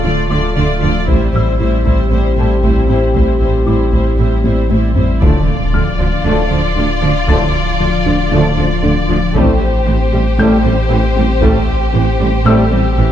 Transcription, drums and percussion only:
1.08 taiko medium
1.86 taiko medium
2.63 taiko medium
3.15 taiko medium
3.93 taiko medium
4.44 taiko high medium
4.70 taiko high medium
4.96 taiko low medium
5.22 taiko medium
7.29 taiko medium
9.36 taiko medium
11.42 taiko medium

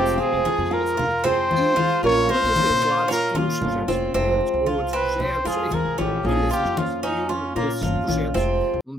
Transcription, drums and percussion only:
0.20 high conga soft
0.46 high conga medium
0.99 high conga soft
0.99 low conga medium
1.25 high conga soft
1.25 low conga medium
1.51 high conga medium
1.77 high conga medium
2.30 high conga soft
2.56 high conga loud
2.83 high conga soft
3.09 high conga soft
3.35 high conga medium
3.62 low conga medium
3.88 low conga medium
4.14 high conga soft
4.41 high conga soft
4.67 high conga medium
5.20 high conga soft
5.20 low conga medium
5.45 high conga soft
5.71 high conga medium
5.98 high conga medium
6.25 high conga soft
6.51 high conga soft
6.77 high conga loud
7.04 high conga soft
7.30 high conga soft
7.56 high conga soft
7.82 high conga medium
8.08 high conga medium
8.35 high conga soft
8.61 high conga soft

